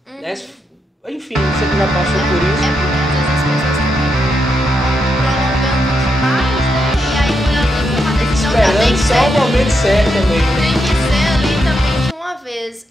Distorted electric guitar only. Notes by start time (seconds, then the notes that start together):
1.36 D3 A3 D4
1.54 D3 A3 D4
1.70 D3 A3 D4
1.88 D3 A3 D4
2.04 D3 A3 D4
2.22 D3 A3 D4
2.39 D3 A3 D4
2.58 D3 A3 D4
2.75 D3 A3 D4
2.91 D3 A3 D4
3.09 D3 A3 D4
3.26 D3 A3 D4
3.44 D3 A3 D4
3.60 D3 A3 D4
3.79 D3 A3 D4
3.95 D3 A3 D4
4.12 C3 G3 C4
4.30 C3 G3 C4
4.49 C3 G3 C4
4.66 C3 G3 C4
4.83 C3 G3 C4
5.01 C3 G3 C4
5.19 C3 G3 C4
5.37 C3 G3 C4
5.54 C3 G3 C4
5.71 C3 G3 C4
5.89 C3 G3 C4
6.06 C3 G3 C4
6.23 C3 G3 C4
6.39 C3 G3 C4
6.57 C3 G3 C4
6.75 C3 G3 C4
6.94 D3 A3 D4
7.12 D3 A3
7.29 D3 A3
7.47 D3 A3
7.63 D3 A3 D4
7.81 D3 A3
7.98 D3 A3
8.16 D3 A3 D4
8.33 D3 A3
8.50 D3 A3
8.65 D3 A3
8.84 D3 A3
9.01 D3 A3 D4
9.18 D3 A3
9.36 D3 A3
9.54 D3 A3
9.69 C3 G3 C4
9.87 C3 G3
10.05 C3 G3
10.23 C3 G3
10.39 C3 G3 C4
10.55 C3 G3
10.73 C3 G3
10.89 C3 G3 C4
11.08 C3 G3
11.25 C3 G3
11.43 C3 G3
11.59 C3 G3
11.77 C3 G3 C4
11.95 C3 G3